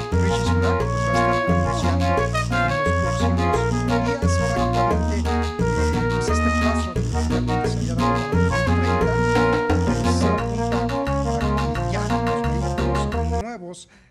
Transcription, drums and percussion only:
0.12 cowbell, low conga, long guiro
0.46 cowbell, high conga, short guiro
0.62 short guiro
0.80 cowbell, long guiro
1.13 cowbell, high conga, short guiro
1.32 short guiro
1.48 cowbell, low conga, long guiro
1.82 cowbell, high conga, short guiro
2.00 short guiro
2.17 cowbell, long guiro
2.51 cowbell, high conga, short guiro
2.68 short guiro
2.86 cowbell, low conga, long guiro
3.20 cowbell, high conga, short guiro
3.37 short guiro
3.54 cowbell, long guiro
3.71 high conga
3.88 cowbell, high conga, short guiro
4.05 short guiro
4.22 cowbell, low conga, long guiro
4.56 cowbell, high conga, short guiro
4.73 short guiro
4.91 cowbell, low conga, long guiro
5.08 high conga
5.25 cowbell, high conga, short guiro
5.42 short guiro
5.59 cowbell, low conga, long guiro
5.93 cowbell, high conga, low conga, short guiro
6.10 short guiro
6.27 cowbell, long guiro
6.45 high conga
6.61 cowbell, high conga, short guiro
6.79 short guiro
6.96 cowbell, low conga, long guiro
7.30 cowbell, high conga, short guiro
7.48 short guiro
7.64 cowbell, long guiro
7.81 high conga
7.98 cowbell, high conga, short guiro
8.15 short guiro
8.32 cowbell, low conga, long guiro
8.67 cowbell, high conga, short guiro
8.84 short guiro
9.01 cowbell, low conga, long guiro
9.19 high conga
9.35 cowbell, high conga, high timbale, short guiro
9.52 high timbale, short guiro
9.70 cowbell, low conga, high timbale, long guiro
9.87 high conga, low timbale
10.04 cowbell, high conga, short guiro
10.21 low conga, low timbale, short guiro
10.38 high conga, high timbale, long guiro
10.72 high conga, high timbale, short guiro
10.89 high timbale, short guiro
11.05 high conga, high timbale, long guiro
11.41 high conga, high timbale, short guiro
11.57 high timbale, short guiro
11.74 high timbale, long guiro
12.09 high conga, high timbale, short guiro
12.27 high timbale, short guiro
12.44 high timbale, long guiro
12.78 high conga, high timbale, low timbale, short guiro
12.95 high timbale, short guiro
13.12 high conga, high timbale, long guiro

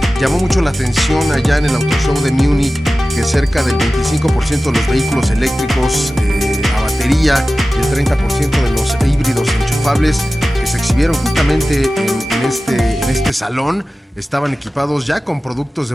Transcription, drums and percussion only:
0.03 kick, clap, closed hi-hat
0.16 closed hi-hat
0.27 open hi-hat
0.39 closed hi-hat
0.50 kick, closed hi-hat
0.74 open hi-hat
0.86 closed hi-hat
0.97 kick, clap, closed hi-hat
1.21 open hi-hat
1.34 closed hi-hat
1.45 kick, closed hi-hat
1.57 closed hi-hat
1.68 open hi-hat
1.81 closed hi-hat
1.92 kick, clap, closed hi-hat
2.04 closed hi-hat
2.16 open hi-hat
2.28 closed hi-hat
2.39 kick, closed hi-hat
2.63 open hi-hat
2.75 closed hi-hat
2.86 kick, clap, closed hi-hat
3.10 open hi-hat
3.23 closed hi-hat
3.34 kick, closed hi-hat
3.46 closed hi-hat
3.57 open hi-hat
3.70 closed hi-hat
3.81 kick, clap, closed hi-hat
3.94 closed hi-hat
4.05 open hi-hat
4.17 closed hi-hat
4.28 kick, closed hi-hat
4.41 clap
4.52 open hi-hat
4.65 closed hi-hat
4.75 kick, clap, closed hi-hat
4.99 open hi-hat
5.12 closed hi-hat
5.23 kick, closed hi-hat, shaker
5.35 closed hi-hat
5.46 open hi-hat, shaker
5.59 closed hi-hat, shaker
5.70 kick, clap, closed hi-hat, shaker
5.83 closed hi-hat
5.94 open hi-hat, shaker
6.06 closed hi-hat, shaker
6.17 kick, closed hi-hat, shaker
6.41 open hi-hat, shaker
6.53 closed hi-hat, shaker
6.64 kick, clap, closed hi-hat, shaker
6.88 open hi-hat, shaker
7.01 closed hi-hat, shaker
7.12 kick, closed hi-hat, shaker
7.24 closed hi-hat
7.35 open hi-hat, shaker
7.48 closed hi-hat, shaker
7.59 kick, clap, closed hi-hat, shaker
7.72 closed hi-hat
7.83 open hi-hat, shaker
7.95 closed hi-hat, shaker
8.06 kick, closed hi-hat, shaker
8.30 open hi-hat, shaker
8.42 closed hi-hat, shaker
8.53 kick, clap, closed hi-hat, shaker
8.77 open hi-hat, shaker
8.90 closed hi-hat, shaker
9.01 kick, closed hi-hat, shaker
9.13 closed hi-hat
9.24 open hi-hat, shaker
9.37 closed hi-hat, shaker
9.48 kick, clap, closed hi-hat, shaker
9.61 closed hi-hat
9.72 open hi-hat, shaker
9.84 closed hi-hat, shaker
9.95 kick, closed hi-hat, shaker
10.19 open hi-hat, shaker
10.31 closed hi-hat, shaker
10.42 kick, clap, closed hi-hat, shaker
10.66 open hi-hat, shaker
10.79 closed hi-hat, shaker
10.90 kick, closed hi-hat, shaker
11.02 closed hi-hat
11.13 open hi-hat, shaker
11.26 closed hi-hat, shaker
11.37 kick, clap, closed hi-hat, shaker
11.49 closed hi-hat
11.61 open hi-hat, shaker
11.73 closed hi-hat, shaker
11.84 closed hi-hat, shaker
11.96 clap, closed hi-hat
12.08 open hi-hat, high tom, shaker
12.20 closed hi-hat, shaker
12.31 clap, open hi-hat, mid tom, shaker
12.44 closed hi-hat, mid tom
12.55 open hi-hat, shaker
12.68 closed hi-hat, mid tom, shaker
12.79 kick, closed hi-hat, crash, shaker
12.91 closed hi-hat
13.02 cross-stick, open hi-hat, shaker
13.15 closed hi-hat, shaker
13.26 kick, clap, closed hi-hat, shaker

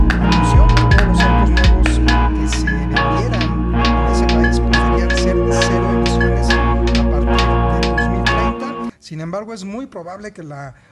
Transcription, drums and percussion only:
0.10 finger snap
0.32 closed hi-hat
0.54 kick
0.69 closed hi-hat
0.77 finger snap, closed hi-hat
0.91 kick, closed hi-hat, claves
0.98 finger snap
1.20 closed hi-hat, claves
1.57 closed hi-hat, claves
1.64 kick, closed hi-hat
1.86 finger snap
2.08 closed hi-hat, claves
2.53 closed hi-hat
2.67 claves
2.97 closed hi-hat, claves
3.34 closed hi-hat
3.41 closed hi-hat
3.85 closed hi-hat
4.29 closed hi-hat
4.44 claves
4.73 closed hi-hat, claves
5.10 closed hi-hat, claves
5.17 closed hi-hat
5.62 closed hi-hat, claves
6.06 closed hi-hat
6.20 claves
6.50 closed hi-hat, claves
6.87 closed hi-hat
6.95 closed hi-hat
7.39 closed hi-hat
7.83 closed hi-hat
7.98 claves
8.26 closed hi-hat, claves

